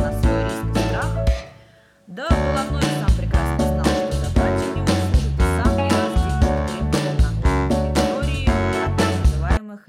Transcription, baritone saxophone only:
0.24 0.61 A2 medium
2.31 2.67 D2 medium
3.33 3.54 E2 medium
4.37 4.73 F#2 medium
5.39 5.60 F#2 medium
6.42 6.78 D2 medium
7.44 7.65 F#2 medium
8.47 8.83 F#2 medium
9.49 9.57 E2 medium

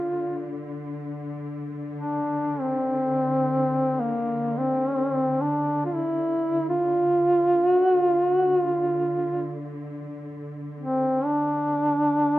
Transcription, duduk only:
0.00 0.53 F4 medium
1.94 2.62 D4 medium
2.60 4.01 C4 medium
4.00 4.59 A#3 medium
4.58 5.43 C4 medium
5.41 5.85 D4 medium
5.85 5.96 F4 soft
5.94 6.68 E4 medium
6.68 7.71 F4 medium
7.71 7.99 F#4 medium
7.99 8.30 F4 medium
8.30 8.58 F#4 medium
8.58 9.60 F4 medium
10.80 11.26 C4 medium
11.25 12.38 D4 medium

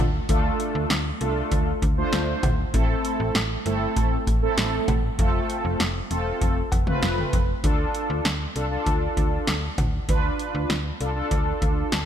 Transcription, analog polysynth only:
0.29 0.89 A3 medium
0.29 0.89 D4 medium
0.29 0.89 F4 medium
0.29 0.89 A4 loud
1.21 1.71 A3 medium
1.21 1.71 D4 medium
1.21 1.71 F4 medium
1.21 1.71 A4 loud
1.98 2.48 A3 medium
1.98 2.48 D4 medium
1.98 2.48 F4 medium
1.98 2.48 C5 loud
2.74 3.34 A3 medium
2.74 3.34 C4 medium
2.74 3.34 E4 medium
2.74 3.34 A4 loud
3.66 4.16 A3 medium
3.66 4.16 C4 medium
3.66 4.16 E4 medium
3.66 4.16 A4 loud
4.42 4.93 A3 medium
4.42 4.93 C4 medium
4.42 4.93 E4 medium
4.42 4.93 A4 loud
5.19 5.79 A3 medium
5.19 5.79 C4 medium
5.19 5.79 F4 medium
5.19 5.79 A4 loud
6.11 6.61 A3 medium
6.11 6.61 C4 medium
6.11 6.61 F4 medium
6.11 6.61 A4 medium
6.87 7.37 A3 medium
6.87 7.37 C4 medium
6.87 7.37 F4 medium
6.87 7.37 B4 loud
7.64 8.24 D4 medium
7.64 8.24 F4 medium
7.64 8.24 A4 loud
8.56 8.66 D4 medium
8.56 8.66 F4 medium
8.56 8.66 A4 loud
8.71 9.51 D4 medium
8.71 9.51 F4 medium
8.71 9.51 A4 medium
10.09 10.69 D4 medium
10.09 10.69 F4 medium
10.09 10.69 B4 loud
11.01 11.11 D4 medium
11.01 11.11 F4 medium
11.01 11.11 A4 loud
11.16 11.96 D4 medium
11.16 11.96 F4 medium
11.16 11.96 A4 loud

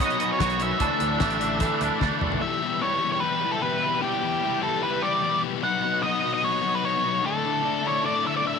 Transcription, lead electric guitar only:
0.00 0.31 D#5 medium
0.32 0.59 C#5 loud
0.62 1.98 E5 medium
2.42 2.83 E5 loud
2.82 3.11 C#5 medium
3.12 3.20 C#5 medium
3.20 3.51 B4 medium
3.52 3.62 A4 medium
3.62 4.02 B4 medium
4.02 4.63 G4 loud
4.63 4.83 A4 medium
4.83 5.04 B4 loud
5.03 5.40 D5 loud
5.63 6.05 F#5 loud
6.03 6.33 D#5 medium
6.34 6.44 D#5 medium
6.44 6.75 C#5 loud
6.75 6.84 B4 loud
6.85 7.26 C#5 loud
7.26 7.87 A4 loud
7.87 8.05 C#5 medium
8.06 8.26 D5 loud
8.27 8.36 E5 medium
8.37 8.46 D5 loud
8.47 8.59 E5 loud

